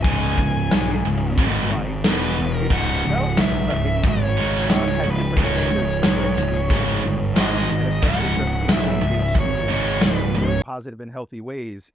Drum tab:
HH |o-o-o-o-|o-o-o-o-|o-o-o-o-|o-o-o-o-|
SD |--o---o-|--o---o-|--o---o-|--o---o-|
BD |oo--o---|o---o---|o---o---|o---o---|